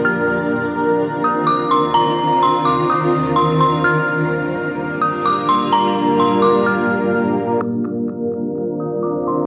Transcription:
X:1
M:4/4
L:1/8
Q:1/4=127
K:Cm
V:1 name="Synth bell"
f'4- f' e' d' c' | b2 c' d' e'2 c' c' | f'4- f' e' d' c' | b2 c' d' f'2 z2 |
f'4- f' e' d' c' |]
V:2 name="Ambient pad"
[E,CDFB]8- | [E,CDFB]8 | [G,B,DFB]8- | [G,B,DFB]8 |
[E,CDFB]8 |]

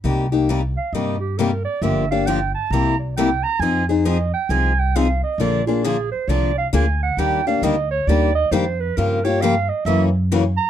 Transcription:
X:1
M:4/4
L:1/8
Q:"Swing" 1/4=134
K:Cm
V:1 name="Clarinet"
z3 f e G B d | =e f g =a b d g b | a c e g a g f e | d F A c d f a ^f |
g f e _d =d e c =B | B _d f e =e z2 ^a |]
V:2 name="Steel-string acoustic guitar"
[C,G,B,EG] [B,EG] [C,G,B,EG] z [C,G,B,EG] z [C,G,B,EG] z | [D,F,B,DG] [B,DG] [D,F,B,DG] z [C,G,B,=EG] z [C,G,B,EG] z | [F,CEA] [CEA] [F,CEA] z [F,CEA] z [F,CEA] z | [D,F,B,DA] [B,DA] [D,F,B,DA] z [D,F,B,DA] z [D,F,B,DA] z |
[E,G,B,DG] [B,DG] [E,G,B,DG] z [E,G,B,DG] z [E,G,B,DG] z | [_D,F,B,FG] [B,FG] [D,F,B,FG] z [^C,=E,^A,^C^F] z [C,E,A,CF] z |]
V:3 name="Upright bass" clef=bass
C,,4 G,,4 | G,,,4 C,,4 | F,,4 C,,4 | B,,,4 C,,2 D,,2 |
E,,2 D,,2 E,,2 F,,2 | G,,4 ^F,,4 |]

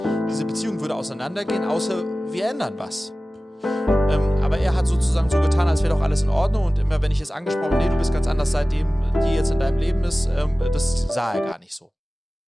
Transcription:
X:1
M:4/4
L:1/16
Q:1/4=62
K:G
V:1 name="Grand piano"
B12 z4 | z16 | z12 B2 d2 |]
V:2 name="Felt piano"
[A,,E,A,CB]6 [A,CB]8 z [A,CB] | [G,,D,G,DB]6 [G,Dd]8 z [G,DB] | [B,,G,Ed]6 [G,Ee]8 z [G,Ed] |]
V:3 name="Sub bass" clef=bass
z16 | G,,,3 B,,,3 D,,2 G,,,6 z2 | E,,,8- E,,,2 E,,,4 z2 |]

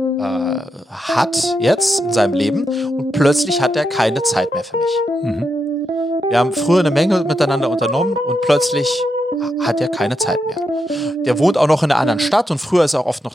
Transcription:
X:1
M:4/4
L:1/8
Q:"Swing" 1/4=175
K:Ddor
V:1 name="Tonewheel organ"
C3 z3 E2 | F2 G F2 ^C2 =C- | C2 D2 F2 G2 | _B2 c B2 E2 D- |
D2 E2 G2 D2 | E2 F G E ^c _B =B- | B6 D2 | E2 G A2 F E D- |
D3 z3 D2 |]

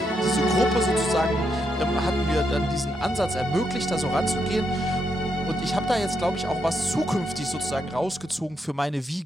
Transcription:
X:1
M:6/8
L:1/16
Q:3/8=40
K:F#m
V:1 name="Violin section"
f4 e2 ^e6 | f12- | f12 |]
V:2 name="Cello section"
A6 G3 z3 | F,,12- | F,,12 |]
V:3 name="Violin section"
F4 E2 ^E6 | f12- | f12 |]
V:4 name="Viola section"
[F,A,]6 [G,B,]4 z2 | [A,F]12- | [A,F]12 |]
V:5 name="Double bass section" clef=bass
C,,8- C,,2 z2 | F,,,12- | F,,,12 |]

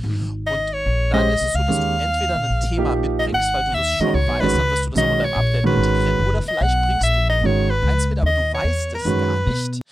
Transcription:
X:1
M:4/4
L:1/8
Q:"Swing" 1/4=146
K:Ebmix
V:1 name="Soprano saxophone"
z2 e d2 e2 f- | f6 z e | [K:G#m] f2 e d c B2 z | d c2 B4 d |
f2 e d c B2 z | d c2 B4 z |]
V:2 name="Grand piano"
z4 z [A,DGc] z2 | [E,A,DG] z4 [F,B,EG]3 | [K:G#m] z3 [D,G,CF] z [D,G,CF] z2 | [D,G,CF] z2 [D,G,CF]3 z2 |
z4 [D,G,CF] z3 | z4 [D,G,CF] z3 |]
V:3 name="Upright bass" clef=bass
A,,,4 B,,,2- (3B,,, C,, D,, | E,,3 B,, B,,,4 | [K:G#m] G,,,2 D,, z (3C,, B,,, G,,, C,,2 | B,,,2 A,,,2 G,,,2 F,,, z |
B,,,2 A,,,2 G,,,2 C,,2 | D,,2 E,,2 F,,2 B,,2 |]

